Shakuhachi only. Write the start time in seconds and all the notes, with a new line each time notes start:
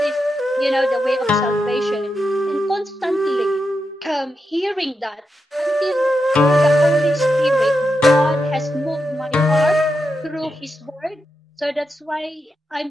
Already playing: D5
0.39 B4
0.51 C5
1.29 G#4
2.15 G4
3.02 F#4
3.14 G4
5.53 D5
5.92 C5
6.35 D5
7.19 C5
8.03 C5
8.26 C#5
8.41 D5
9.33 D#5